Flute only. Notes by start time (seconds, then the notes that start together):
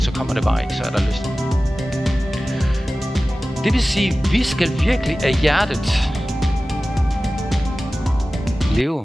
0.42 F#5
0.97 E5
1.51 D5
2.60 C5
2.88 C5
4.78 E5
5.33 D5
5.61 D5
5.88 G5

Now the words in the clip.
så kommer det bare ikke, så er der løsninger. Det vil sige, vi skal virkelig af hjertet leve